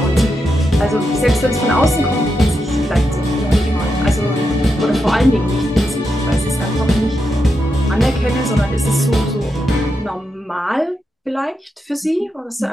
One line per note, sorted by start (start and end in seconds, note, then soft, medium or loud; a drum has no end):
0.00 0.13 C#2 medium
0.00 0.70 C#3 medium
0.00 0.70 B3 medium
0.00 0.15 B3 medium
0.00 0.68 C#4 loud
0.00 0.70 E4 medium
0.00 0.15 E4 medium
0.00 0.15 G#4 loud
0.00 0.68 B4 loud
0.00 0.68 E5 loud
0.00 muted clean electric guitar stroke medium
0.00 closed hi-hat soft
0.16 0.29 C#3 medium
0.16 0.29 G#3 medium
0.16 muted clean electric guitar stroke soft
0.16 kick loud
0.16 snare loud
0.16 closed hi-hat medium
0.16 tambourine medium
0.30 0.43 B3 medium
0.30 0.43 E4 medium
0.30 0.43 G#4 medium
0.30 muted clean electric guitar stroke soft
0.44 0.65 D#2 loud
0.44 0.61 G#3 medium
0.44 0.58 C#4 medium
0.44 0.50 E4 soft
0.44 0.57 E4 medium
0.44 0.49 G#4 soft
0.44 0.57 B4 loud
0.44 open hi-hat medium
0.58 muted clean electric guitar stroke medium
0.58 closed hi-hat medium
0.72 0.83 E1 loud
0.72 2.66 D3 medium
0.72 2.66 G#3 medium
0.72 2.64 D4 medium
0.72 0.85 D4 loud
0.72 0.85 F#4 medium
0.72 2.66 F#4 medium
0.72 0.85 G#4 loud
0.72 2.64 B4 loud
0.72 2.64 F#5 loud
0.72 muted clean electric guitar stroke soft
0.72 kick loud
0.72 closed hi-hat medium
0.72 tambourine medium
0.85 0.98 G#3 medium
0.85 0.98 D4 medium
0.85 0.99 F#4 medium
0.85 0.99 B4 medium
0.99 1.13 E3 medium
0.99 1.13 G#3 medium
0.99 1.13 B3 medium
0.99 1.13 D4 medium
0.99 1.13 F#4 medium
0.99 1.12 B4 medium
0.99 open hi-hat medium
0.99 tambourine medium
1.14 1.25 G#1 loud
1.14 1.27 D4 medium
1.14 1.27 F#4 medium
1.14 1.27 G#4 medium
1.14 muted clean electric guitar stroke soft
1.14 closed hi-hat soft
1.28 muted clean electric guitar stroke soft
1.28 kick loud
1.28 snare loud
1.28 closed hi-hat medium
1.28 tambourine loud
1.42 1.53 F#1 loud
1.42 1.55 D4 medium
1.42 1.55 F#4 medium
1.42 1.55 G#4 medium
1.42 muted clean electric guitar stroke medium
1.55 1.70 G#3 medium
1.55 1.69 D4 medium
1.55 1.69 F#4 medium
1.55 1.69 B4 medium
1.55 open hi-hat medium
1.55 tambourine medium
1.70 1.81 E1 loud
1.70 1.83 E3 medium
1.70 1.83 G#3 medium
1.70 1.83 B3 medium
1.70 1.83 D4 medium
1.70 1.83 F#4 medium
1.70 1.83 B4 medium
1.70 closed hi-hat medium
1.84 muted clean electric guitar stroke soft
1.84 kick loud
1.84 closed hi-hat medium
1.84 tambourine soft
1.97 2.08 F#1 medium
1.97 2.11 D4 medium
1.97 2.11 F#4 medium
1.97 2.11 G#4 medium
1.97 muted clean electric guitar stroke soft
2.11 2.26 E3 medium
2.11 2.29 G#3 medium
2.11 2.25 B3 medium
2.11 2.25 D4 medium
2.11 2.25 F#4 medium
2.11 2.24 B4 loud
2.11 open hi-hat medium
2.11 tambourine medium
2.25 2.36 F#1 medium
2.25 2.39 D4 medium
2.25 2.39 F#4 medium
2.25 2.39 G#4 loud
2.25 muted clean electric guitar stroke soft
2.25 closed hi-hat soft
2.39 2.50 E2 loud
2.39 2.53 E3 medium
2.39 2.53 B3 medium
2.39 muted clean electric guitar stroke soft
2.39 kick loud
2.39 snare loud
2.39 closed hi-hat medium
2.39 tambourine medium
2.53 2.67 D4 medium
2.53 2.67 F#4 medium
2.53 2.67 G#4 medium
2.53 muted clean electric guitar stroke medium
2.67 2.78 B1 loud
2.67 5.17 D3 medium
2.67 5.16 A3 loud
2.67 2.81 A3 medium
2.67 5.17 A3 medium
2.67 5.17 D4 medium
2.67 2.81 D4 medium
2.67 2.74 D4 soft
2.67 5.16 F#4 medium
2.67 2.80 F#4 medium
2.67 2.74 A4 soft
2.67 2.81 C#5 loud
2.67 5.16 D5 loud
2.67 open hi-hat medium
2.67 tambourine soft
2.81 2.92 A#1 medium
2.81 2.94 A3 medium
2.81 2.95 D4 medium
2.81 2.95 F#4 medium
2.81 2.95 D5 medium
2.81 closed hi-hat medium
2.95 3.27 B1 loud
2.95 3.09 C#4 medium
2.95 3.09 D4 medium
2.95 3.09 A4 loud
2.95 muted clean electric guitar stroke soft
2.95 kick loud
2.95 closed hi-hat medium
2.95 tambourine medium
3.09 3.22 A3 medium
3.09 3.22 D4 medium
3.09 3.23 F#4 medium
3.09 3.24 C#5 medium
3.23 3.37 B2 medium
3.23 3.37 F#3 medium
3.23 3.37 A3 medium
3.23 3.37 D4 medium
3.23 3.37 F#4 medium
3.23 3.36 C#5 medium
3.23 open hi-hat medium
3.23 tambourine medium
3.37 3.48 B1 medium
3.37 3.51 C#4 medium
3.37 3.51 D4 medium
3.37 3.51 A4 medium
3.37 muted clean electric guitar stroke medium
3.37 closed hi-hat soft
3.51 3.73 D2 loud
3.51 muted clean electric guitar stroke medium
3.51 kick loud
3.51 snare loud
3.51 closed hi-hat medium
3.51 tambourine medium
3.65 3.78 C#4 medium
3.65 3.79 D4 medium
3.65 3.79 A4 medium
3.65 muted clean electric guitar stroke soft
3.79 4.01 B1 loud
3.79 3.93 A3 medium
3.79 3.93 D4 loud
3.79 3.93 F#4 loud
3.79 3.92 C#5 loud
3.79 open hi-hat medium
3.79 tambourine medium
3.93 4.07 B2 medium
3.93 4.07 F#3 medium
3.93 4.06 A3 medium
3.93 4.06 D4 medium
3.93 4.07 F#4 medium
3.93 4.07 C#5 medium
3.93 closed hi-hat medium
4.07 muted clean electric guitar stroke soft
4.07 muted fingered electric bass stroke medium
4.07 kick loud
4.07 closed hi-hat medium
4.07 tambourine soft
4.21 4.32 B2 loud
4.21 4.35 C#4 medium
4.21 4.35 D4 medium
4.21 4.35 A4 medium
4.21 muted clean electric guitar stroke medium
4.35 4.49 B2 medium
4.35 4.49 F#3 medium
4.35 4.53 A3 medium
4.35 4.49 D4 medium
4.35 4.48 F#4 loud
4.35 4.48 C#5 loud
4.35 open hi-hat medium
4.35 tambourine medium
4.49 4.60 B1 loud
4.49 4.63 C#4 medium
4.49 4.63 D4 medium
4.49 4.63 A4 medium
4.49 muted clean electric guitar stroke soft
4.49 closed hi-hat medium
4.64 4.77 B2 medium
4.64 4.77 F#3 medium
4.64 muted clean electric guitar stroke soft
4.64 kick loud
4.64 snare medium
4.64 tambourine medium
4.77 4.90 A3 medium
4.77 4.91 C#4 medium
4.77 4.90 D4 medium
4.77 4.91 D4 medium
4.77 4.91 F#4 medium
4.77 4.91 A4 medium
4.77 4.91 C#5 medium
4.77 snare medium
4.91 5.13 A#1 loud
4.91 4.98 D4 soft
4.91 4.98 A4 medium
4.91 muted clean electric guitar stroke soft
4.91 snare medium
4.91 tambourine soft
5.05 muted clean electric guitar stroke soft
5.05 snare loud
5.19 5.52 B1 loud
5.19 7.42 B2 medium
5.19 7.42 A3 medium
5.19 5.33 C#4 medium
5.19 7.40 D4 loud
5.19 7.42 D4 medium
5.19 5.33 D4 medium
5.19 5.33 A4 loud
5.19 7.40 D5 loud
5.19 muted clean electric guitar stroke medium
5.19 kick loud
5.19 closed hi-hat medium
5.19 tambourine medium
5.33 5.47 A3 medium
5.33 5.47 D4 medium
5.33 5.48 F#4 medium
5.33 5.48 B4 loud
5.48 5.61 B2 soft
5.48 5.61 F#3 medium
5.48 5.61 A3 medium
5.48 5.62 D4 medium
5.48 5.61 F#4 medium
5.48 5.61 B4 medium
5.48 open hi-hat medium
5.48 tambourine medium
5.62 5.83 A1 medium
5.62 5.75 C#4 medium
5.62 5.75 D4 medium
5.62 5.75 A4 medium
5.62 muted clean electric guitar stroke soft
5.62 closed hi-hat soft
5.76 muted clean electric guitar stroke soft
5.76 kick loud
5.76 snare loud
5.76 closed hi-hat medium
5.76 tambourine loud
5.90 6.03 C#4 medium
5.90 6.03 D4 medium
5.90 6.03 A4 medium
5.90 muted clean electric guitar stroke soft
6.04 6.25 B1 medium
6.04 6.18 A3 medium
6.04 6.18 D4 medium
6.04 6.18 F#4 loud
6.04 6.17 B4 loud
6.04 open hi-hat medium
6.04 tambourine medium
6.18 6.31 B2 medium
6.18 6.31 F#3 medium
6.18 6.31 A3 medium
6.18 6.32 D4 medium
6.18 6.32 F#4 medium
6.18 6.32 B4 medium
6.18 closed hi-hat medium
6.32 muted clean electric guitar stroke soft
6.32 kick loud
6.32 closed hi-hat medium
6.32 tambourine soft
6.46 6.57 B1 medium
6.46 6.59 C#4 medium
6.46 6.59 D4 medium
6.46 6.60 A4 medium
6.46 muted clean electric guitar stroke soft
6.61 6.73 B2 medium
6.61 6.73 F#3 medium
6.61 6.80 A3 medium
6.61 6.75 D4 loud
6.61 6.74 F#4 loud
6.61 6.74 B4 medium
6.61 open hi-hat medium
6.61 tambourine medium
6.74 6.85 D2 loud
6.74 6.87 C#4 medium
6.74 6.87 D4 medium
6.74 6.88 A4 medium
6.74 muted clean electric guitar stroke soft
6.74 closed hi-hat medium
6.89 7.01 B2 medium
6.89 7.01 F#3 medium
6.89 muted clean electric guitar stroke soft
6.89 kick loud
6.89 snare loud
6.89 closed hi-hat medium
6.89 tambourine medium
7.02 7.13 B1 loud
7.02 7.15 C#4 medium
7.02 7.15 D4 medium
7.02 7.16 A4 medium
7.02 muted clean electric guitar stroke soft
7.17 7.27 B1 loud
7.17 7.31 A3 medium
7.17 7.22 D4 soft
7.17 7.30 D4 medium
7.17 7.30 F#4 medium
7.17 7.22 A4 soft
7.17 7.30 B4 medium
7.17 open hi-hat medium
7.30 7.45 C2 medium
7.30 7.44 A3 medium
7.30 7.44 D4 medium
7.30 7.44 F#4 medium
7.30 7.44 C#5 medium
7.30 closed hi-hat medium
7.44 7.66 C#2 loud
7.44 9.67 C#3 medium
7.44 7.57 B3 medium
7.44 9.67 B3 medium
7.44 9.65 C#4 medium
7.44 7.58 E4 medium
7.44 9.67 E4 medium
7.44 7.58 G#4 loud
7.44 9.65 C#5 loud
7.44 muted clean electric guitar stroke soft
7.44 kick loud
7.44 closed hi-hat medium
7.44 tambourine medium
7.58 7.71 G#3 medium
7.58 7.72 C#4 medium
7.58 7.72 E4 medium
7.58 7.73 B4 medium
7.72 7.93 C#2 loud
7.72 7.85 C#3 medium
7.72 7.86 G#3 medium
7.72 7.86 C#4 medium
7.72 7.85 E4 medium
7.72 7.85 B4 medium
7.72 open hi-hat medium
7.72 tambourine medium
7.86 7.99 B3 medium
7.86 7.99 E4 medium
7.86 8.00 G#4 medium
7.86 muted clean electric guitar stroke soft
7.86 closed hi-hat medium
7.99 muted clean electric guitar stroke soft
7.99 kick loud
7.99 snare loud
7.99 closed hi-hat medium
7.99 tambourine loud
8.14 8.31 C#2 medium
8.14 8.28 B3 medium
8.14 8.28 E4 medium
8.14 8.28 G#4 medium
8.14 muted clean electric guitar stroke medium
8.28 8.50 C#3 medium
8.28 8.42 G#3 medium
8.28 8.41 C#4 medium
8.28 8.41 E4 medium
8.28 8.40 B4 loud
8.28 open hi-hat medium
8.28 tambourine medium
8.42 8.56 C#3 medium
8.42 8.56 G#3 medium
8.42 8.54 G#3 medium
8.42 8.55 C#4 medium
8.42 8.55 E4 medium
8.42 8.55 B4 medium
8.42 closed hi-hat medium
8.56 muted clean electric guitar stroke soft
8.56 kick loud
8.56 closed hi-hat medium
8.56 tambourine soft
8.70 8.81 C#2 loud
8.70 8.83 B3 medium
8.70 8.83 E4 medium
8.70 8.83 G#4 medium
8.70 muted clean electric guitar stroke soft
8.84 9.05 C#3 medium
8.84 8.98 C#3 medium
8.84 9.01 G#3 medium
8.84 8.98 G#3 medium
8.84 8.98 C#4 medium
8.84 8.98 E4 medium
8.84 8.97 B4 loud
8.84 open hi-hat medium
8.84 tambourine soft
8.98 9.12 B3 medium
8.98 9.12 E4 medium
8.98 9.12 G#4 medium
8.98 muted clean electric guitar stroke soft
8.98 closed hi-hat medium
9.12 9.26 C#3 soft
9.12 9.29 G#3 medium
9.12 9.26 G#3 medium
9.12 9.26 C#4 medium
9.12 9.25 E4 medium
9.12 9.25 B4 loud
9.12 kick loud
9.12 snare loud
9.12 closed hi-hat medium
9.12 tambourine medium
9.26 9.40 B3 medium
9.26 9.40 E4 medium
9.26 9.40 G#4 medium
9.26 muted clean electric guitar stroke medium
9.40 9.61 A#1 loud
9.40 9.47 E4 soft
9.40 9.47 G#4 soft
9.40 muted clean electric guitar stroke soft
9.40 open hi-hat medium
9.40 tambourine soft
9.54 9.67 G#3 medium
9.54 9.68 C#4 medium
9.54 9.68 E4 medium
9.54 9.68 B4 medium
9.54 closed hi-hat medium
9.68 9.95 B1 loud
9.68 9.95 D3 medium
9.68 9.85 A3 medium
9.68 9.94 B3 medium
9.68 9.89 C#4 medium
9.68 9.85 D4 medium
9.68 9.90 D4 medium
9.68 9.85 F#4 medium
9.68 9.95 A4 medium
9.68 9.90 A4 medium
9.68 9.85 B4 medium
9.68 9.95 D5 medium
9.68 kick loud
9.68 crash medium
9.68 tambourine medium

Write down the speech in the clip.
Und sie, also selbst wenn es von außen kommt, in sich vielleicht so noch nicht mal. Also oder vor allen Dingen nicht in sich, weil sie es einfach nicht anerkennen, sondern es ist so, so normal vielleicht für sie, dass sie mhm.